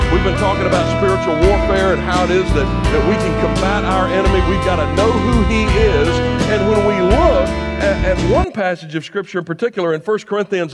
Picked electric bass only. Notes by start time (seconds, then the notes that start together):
0.01 E1
1.43 D2
2.50 A#1
2.85 A1
4.26 F1
5.33 D2
5.69 E1
7.11 D2
8.18 B1